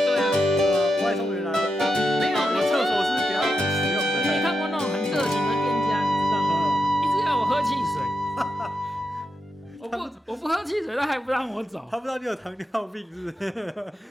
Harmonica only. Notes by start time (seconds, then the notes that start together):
Already playing: D5
0.19 B4
0.34 D5
0.59 D5
1.54 E5
1.80 A#4 D5 F#5
2.20 F#5
2.35 A4 C5 E5
2.60 D5
2.75 F#5
3.42 C5 E5 G5
5.21 B5